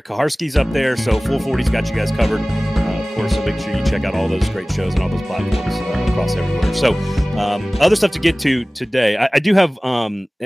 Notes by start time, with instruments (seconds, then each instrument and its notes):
0.56 slap bass A1, string section A3 G#4 C#5, kick, closed hi-hat, low conga
0.71 muted conga, high conga
0.83 open hi-hat
0.98 slap bass A2, closed hi-hat, high conga
1.11 kick, snare, closed hi-hat
1.25 slap bass A1, muted conga
1.39 open hi-hat, low conga
1.53 slap bass B1, closed hi-hat
1.66 slap bass A1, kick, closed hi-hat, high conga
1.81 muted conga
1.93 slap bass G#1, open hi-hat
2.09 closed hi-hat
2.21 slap bass A1, kick, snare, closed hi-hat, muted conga
2.37 muted conga
2.49 slap bass G#1, open hi-hat, low conga
2.64 closed hi-hat
2.76 slap bass A1, kick, closed hi-hat, low conga
2.91 high conga
3.04 open hi-hat
3.18 slap bass A2, closed hi-hat, high conga
3.30 kick, snare, closed hi-hat
3.46 slap bass A1, muted conga
3.59 open hi-hat, low conga
3.73 slap bass B1, closed hi-hat
3.86 slap bass C#2, kick, closed hi-hat, muted conga, high conga
4.01 muted conga
4.14 slap bass E2, open hi-hat
4.29 closed hi-hat
4.41 slap bass A2, kick, snare, closed hi-hat, muted conga
4.57 muted conga
4.69 slap bass G1, string section G3 F#4 B4, open hi-hat, low conga
4.84 slap bass F#1, closed hi-hat
4.96 slap bass G1, kick, closed hi-hat, muted conga, low conga
5.12 muted conga, high conga
5.24 open hi-hat
5.38 slap bass G2, closed hi-hat, high conga
5.52 kick, snare, closed hi-hat
5.66 slap bass A1, muted conga
5.80 open hi-hat, low conga
5.94 slap bass B1, closed hi-hat
6.07 slap bass A1, kick, closed hi-hat, high conga
6.22 muted conga
6.34 slap bass G1, open hi-hat
6.50 closed hi-hat
6.62 slap bass A1, kick, snare, closed hi-hat
6.77 muted conga
6.89 slap bass F#1, string section G4, open hi-hat, low conga
7.06 closed hi-hat
7.17 slap bass G1, kick, closed hi-hat, muted conga, low conga
7.33 muted conga, high conga
7.46 open hi-hat
7.60 slap bass G2, closed hi-hat, high conga
7.73 kick, snare, closed hi-hat, muted conga
7.87 slap bass A1, muted conga
8.01 open hi-hat, low conga
8.15 slap bass B1, closed hi-hat
8.28 slap bass C#2, kick, closed hi-hat, muted conga, high conga
8.56 slap bass D2, open hi-hat
8.71 closed hi-hat
8.83 slap bass G2, kick, snare, closed hi-hat
9.00 muted conga
9.12 slap bass G1, open hi-hat, low conga
9.27 slap bass F#1, closed hi-hat